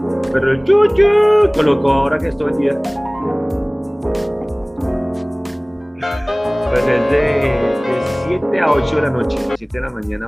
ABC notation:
X:1
M:4/4
L:1/16
Q:"Swing" 1/4=150
K:Bbm
V:1 name="Saxophone section"
z16 | z16 | z16 | z12 [E=Acf]2 [D_Ace]2- |
[DAce]2 [A,Fcd]6 [CFAe]2 [A,Fcd]4 [A,DFc]2- | [A,DFc]4 z2 [A,DFB]4 z4 [F,CDA]2 |]
V:2 name="Grand piano"
z8 z2 f2 e2 d2- | d z8 z d e f a b c' | z16 | z16 |
B,,,4 [A,B,CD]2 z2 F,,,4 [A,B,CD]2 z2 | F,,,4 [A,B,CD]2 z2 F,,,4 [A,B,CD]2 z2 |]
V:3 name="Grand piano"
[F,,F,A,B,Dc]8 [F,A,CB]8 | [F,,F,A,B,Dc]8 [F,A,CB]8 | [F,,E,A,B,Dg]8 [F,B,CAe]8 | [F,,F,=A,Ge]16 |
z16 | z16 |]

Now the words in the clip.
pero el chuchu colocó ahora que es todo el día. Pues es de, de 7 a 8 de la noche, de 7 de la mañana